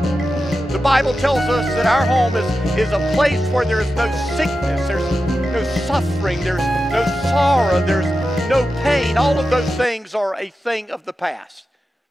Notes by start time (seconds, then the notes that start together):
Already playing: E2
0.03 D3 D4 C5 D5, high conga, short guiro
0.19 D5, high conga, long guiro, claves
0.36 D3 D4 D5, high conga
0.52 high conga, short guiro, claves
0.69 B1 G#3 G#4 B4, high conga, short guiro
0.86 high conga, long guiro
1.01 G#1 G#3 G#4 B4, high conga
1.18 F#1, high conga, short guiro, claves
1.35 D#3 D#4 D#5 F#5, high conga, short guiro
1.51 D#3 D#4 D#5, high conga, long guiro
1.67 F#3 F#4 A#4 D#5, high conga, claves
1.84 high conga, short guiro
1.99 F#2 D#3 D#4 D#5, high conga, short guiro
2.16 C#5, high conga, long guiro, claves
2.32 F#3 F#4 A#4 C5, high conga
2.49 B1 F#3 F#4 A#4, high conga, short guiro
2.65 D#3 D#4 C5 D#5, high conga, short guiro
2.81 D#5, high conga, long guiro, claves
2.98 D#3 D#4 D#5, high conga
3.14 high conga, short guiro, claves
3.30 F#2 F#3 F#4 A4, high conga, short guiro
3.47 high conga, long guiro
3.63 D#2 F#3 F#4 A4, high conga
3.79 C#2, high conga, short guiro, claves
3.96 C#3 C#4 C#5 G#5, high conga, short guiro
4.13 C#3 C#4 C#5, high conga, long guiro
4.28 F3 F4 G#4 F5, high conga, claves
4.45 high conga, short guiro
4.62 C#2 C#3 C#4 C#5, high conga, short guiro
4.78 C#5, high conga, long guiro, claves
4.93 F3 F4 G#4 C5, high conga
5.11 C2 F3 F4 G#4, high conga, short guiro
5.27 C3 C4 C5, high conga, short guiro
5.43 D#5, high conga, long guiro, claves
5.60 C3 C4 C5, high conga
5.76 high conga, short guiro, claves
5.92 F2 D#3 D#4 F4, high conga, short guiro
6.09 high conga, long guiro
6.25 C2 D#3 D#4 F4, high conga
6.41 A#1, high conga, short guiro, claves
6.57 C#3 C#4 C#5 G#5, high conga, short guiro
6.74 C#3 C#4 C#5, high conga, long guiro
6.91 F3 F4 G#4 F5, high conga, claves
7.07 high conga, short guiro
7.23 F2 C#3 C#4 C#5 F5, high conga, short guiro
7.39 high conga, long guiro, claves
7.56 F3 F4 G#4 D#5, high conga
7.71 F2 F3 F4 G#4, high conga, short guiro
7.89 D#3 D#4 C#5 D#5, high conga, short guiro
8.05 D#5, high conga, long guiro, claves
8.21 D#3 D#4 B4 D#5, high conga
8.37 A#4, high conga, short guiro, claves
8.54 A#1 F3 F4 G#4, high conga, short guiro
8.70 A#4, high conga, long guiro
8.86 D2 F3 F4 G#4, high conga
9.03 D#2, high conga, short guiro, claves
9.19 D#3 D#4 C#5 D#5, high conga, short guiro
9.35 D#3 D#4 D#5, high conga, long guiro
9.52 high conga, claves
9.67 F#3 F#4 F#5, high conga, short guiro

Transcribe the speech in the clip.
The Bible tells us that our home is, is a place where there is no sickness, there's no suffering, there's no sorrow, there's no pain. All of those things are a thing of the past.